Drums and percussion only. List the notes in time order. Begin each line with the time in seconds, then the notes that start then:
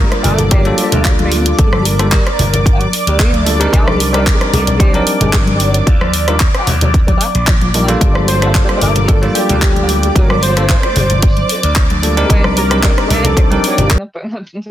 0.12 cross-stick, closed hi-hat
0.24 open hi-hat, low conga
0.38 closed hi-hat, high conga, low conga
0.51 kick, closed hi-hat
0.65 closed hi-hat, high conga
0.78 open hi-hat
0.92 closed hi-hat, low conga
1.05 kick, clap, closed hi-hat
1.19 closed hi-hat, high conga
1.32 open hi-hat
1.46 closed hi-hat
1.59 kick, closed hi-hat
1.72 cross-stick, high conga
1.85 open hi-hat
1.99 cross-stick, closed hi-hat
2.12 kick, clap, closed hi-hat
2.27 cross-stick, closed hi-hat
2.39 open hi-hat, low conga
2.53 closed hi-hat, high conga, low conga
2.66 kick, closed hi-hat
2.80 closed hi-hat, high conga
2.93 open hi-hat
3.07 closed hi-hat
3.19 kick, clap, closed hi-hat
3.33 closed hi-hat, high conga
3.46 open hi-hat
3.61 closed hi-hat
3.73 kick, closed hi-hat
3.87 cross-stick, high conga
4.00 open hi-hat
4.14 cross-stick, closed hi-hat
4.26 kick, clap, closed hi-hat
4.41 cross-stick, closed hi-hat
4.53 open hi-hat, low conga
4.67 closed hi-hat, high conga, low conga
4.80 kick, closed hi-hat
4.93 closed hi-hat, high conga
5.07 open hi-hat
5.20 closed hi-hat, low conga
5.33 kick, clap, closed hi-hat
5.47 closed hi-hat, high conga
5.60 open hi-hat
5.74 closed hi-hat
5.87 kick, closed hi-hat
6.01 cross-stick, high conga
6.13 open hi-hat
6.28 cross-stick, closed hi-hat
6.40 kick, clap, closed hi-hat
6.54 cross-stick, closed hi-hat
6.67 open hi-hat, low conga
6.81 closed hi-hat, high conga, low conga
6.94 kick, closed hi-hat
7.08 kick, closed hi-hat, high conga
7.21 open hi-hat
7.35 closed hi-hat
7.47 kick, clap, closed hi-hat
7.61 closed hi-hat, high conga
7.74 open hi-hat
7.88 closed hi-hat
8.01 kick, closed hi-hat
8.15 cross-stick, high conga
8.28 open hi-hat
8.42 cross-stick, closed hi-hat
8.55 kick, clap, closed hi-hat
8.69 cross-stick, closed hi-hat
8.81 open hi-hat, low conga
8.95 closed hi-hat, high conga, low conga
9.08 kick, closed hi-hat
9.23 closed hi-hat, high conga
9.35 open hi-hat
9.49 closed hi-hat, low conga
9.62 kick, clap, closed hi-hat
9.76 closed hi-hat, high conga
9.89 open hi-hat
10.03 closed hi-hat
10.16 kick, closed hi-hat
10.30 cross-stick, high conga
10.43 open hi-hat
10.57 cross-stick, closed hi-hat
10.69 kick, clap, closed hi-hat
10.83 cross-stick, closed hi-hat
10.96 open hi-hat, low conga
11.10 closed hi-hat, high conga, low conga
11.22 kick, closed hi-hat
11.37 closed hi-hat, high conga
11.49 open hi-hat
11.63 closed hi-hat
11.76 kick, clap, closed hi-hat
11.90 closed hi-hat, high conga
12.03 open hi-hat
12.17 closed hi-hat
12.30 kick, closed hi-hat
12.44 cross-stick, high conga
12.57 open hi-hat
12.71 cross-stick, closed hi-hat
12.83 kick, clap, closed hi-hat
12.98 cross-stick, closed hi-hat
13.10 open hi-hat, low conga
13.24 closed hi-hat, high conga, low conga
13.37 kick, closed hi-hat
13.51 closed hi-hat, high conga
13.64 open hi-hat
13.78 closed hi-hat, low conga
13.90 kick, clap, closed hi-hat